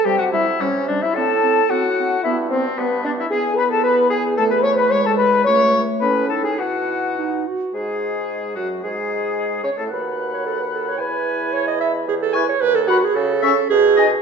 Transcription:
<<
  \new Staff \with { instrumentName = "Flute" } { \time 2/4 \key c \lydian \tempo 4 = 110 g''16 fis''16 e''8 cis''8 d''16 e''16 | a''4 fis''4 | e''8 c''8 b'8 d''16 e''16 | \key e \major gis''8 b''16 a''16 b''8 gis''8 |
a''16 b''16 cis'''16 b''16 cis'''16 a''16 b''8 | cis'''8. r16 b''8 a''16 gis''16 | fis''4. r8 | gis'4. fis'8 |
gis'4. cis''16 a'16 | b''2 | b''2 | r8 cis'''16 r8. b''16 r16 |
r8 cis'''16 r8. gis''16 r16 | }
  \new Staff \with { instrumentName = "Oboe" } { \time 2/4 \key c \lydian g'16 fis'16 e'8 cis'8 d'16 e'16 | a'4 fis'4 | e'8 c'8 b8 d'16 e'16 | \key e \major gis'8 b'16 a'16 b'8 gis'8 |
a'16 b'16 cis''16 b'16 cis''16 a'16 b'8 | cis''8. r16 b'8 a'16 gis'16 | fis'4. r8 | gis'4. fis'8 |
gis'4. cis''16 a'16 | fis''2 | gis''2 | r8 gis''16 r8. fis''16 r16 |
r8 e''16 r8. dis''16 r16 | }
  \new Staff \with { instrumentName = "Clarinet" } { \time 2/4 \key c \lydian g8 g8 g8 g8 | c'8 c'8 c'8 c'8 | b8 b8 b8 b8 | \key e \major b2 |
a4 gis4 | a4 cis'8 dis'8 | e'4 dis'8 fis'8 | gis'4. fis'8 |
gis'4. cis''16 a'16 | b'8. cis''16 a'16 b'16 a'16 cis''16 | b'4 cis''16 dis''16 e''8 | gis'16 a'16 b'16 cis''16 b'16 a'16 fis'16 gis'16 |
a'4 gis'8. r16 | }
  \new Staff \with { instrumentName = "French horn" } { \time 2/4 \key c \lydian g'16 fis'16 e'8 cis'8 d'16 e'16 | a'4 fis'4 | e'8 c'8 b8 d'16 e'16 | \key e \major gis'8 b'16 a'16 b'8 gis'8 |
a'16 b'16 cis''16 b'16 cis''16 a'16 b'8 | cis''8. r16 b'8 a'16 gis'16 | fis'4. r8 | gis4. fis8 |
gis4. cis'16 a16 | fis'2 | e'2 | r8 e'16 r8. fis'16 r16 |
r8 cis'16 r8. dis'16 r16 | }
  \new Staff \with { instrumentName = "Bassoon" } { \clef bass \time 2/4 \key c \lydian c4 c4 | a,4 a,4 | g,4 g,4 | \key e \major e,2~ |
e,2 | cis,4 a,4 | b,4. r8 | gis,4. fis,8 |
gis,4. cis16 a,16 | dis,2 | e,2 | e,4 dis,4 |
cis4 b,4 | }
>>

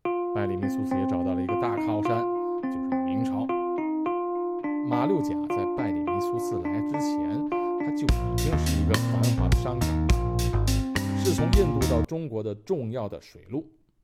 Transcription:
<<
  \new Staff \with { instrumentName = "Tine electric piano" } { \time 7/8 \key c \minor \tempo 4 = 104 f'4 c'8 c'4 f'8 ees'8 | f'4 c'8 c'4 f'8 ees'8 | f'4 d'8 d'4 f'8 d'8 | f'4 d'8 d'4 f'8 d'8 |
f'4 c'8 c'4 f'8 ees'8 | f'4 c'8 c'4 f'8 ees'8 | }
  \new Staff \with { instrumentName = "Picked electric bass" } { \clef bass \time 7/8 \key c \minor r2. r8 | r2. r8 | r2. r8 | r2. r8 |
bes,,8. ees,8. bes,8. bes,,8 r16 ees,8 | bes,,8. aes,,8 r16 g,8. bes,8. ees,8 | }
  \new DrumStaff \with { instrumentName = "Drums" } \drummode { \time 7/8 r4. r4 r4 | r4. r4 r4 | r4. r4 r4 | r4. r4 r4 |
<hh bd>8 hh8 hh8 <hh ss>8 hh8 <hh bd>8 hh8 | <hh bd>8 hh8 hh8 <hh ss>8 hh8 <hh bd>8 hh8 | }
>>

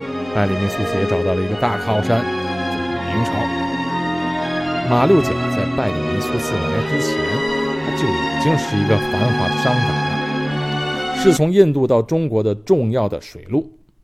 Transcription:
<<
  \new Staff \with { instrumentName = "Violin section" } { \time 3/4 \key gis \dorian \tempo 4 = 63 dis'''4. fis'''8 gis'''4 | ais'''4. gis'''16 eis'''16 e'''4 | dis'''4 b'''4 ais'''4 | gis'''2 fis'''4 | }
  \new Staff \with { instrumentName = "Violin section" } { \time 3/4 \key gis \dorian dis''4. fis''8 gis''4 | ais''4. gis''16 eis''16 e''4 | dis''4 b''4 ais''4 | gis''2 fis''4 | }
  \new Staff \with { instrumentName = "Viola section" } { \time 3/4 \key gis \dorian << { gis'2 fis'8 eis'8~ | eis'4 eis'4 fis'4 | fis'8 ais'8 gis'4 fis'8 eis'8 | fis'2. | } \\ { bis8 ais8 gis8 ais8 bis4 | cis'4 dis'4 cis'4 | b4 dis'8 cis'4. | c'8 b8 b8 c'8 d'8 c'8 | } >> }
  \new Staff \with { instrumentName = "Cello section" } { \clef bass \time 3/4 \key gis \dorian fis,2. | eis,2 e,4 | dis,2. | d,2. | }
  \new Staff \with { instrumentName = "Double bass section" } { \clef bass \time 3/4 \key gis \dorian fis,,2. | eis,,2 e,,4 | dis,2. | d,2. | }
>>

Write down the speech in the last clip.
拜里弥苏斯也找到了一个大靠山。就是明朝。马六甲在拜里弥苏次来之前，它就已经是一个繁华的商港了，是从印度到中国的重要的水路，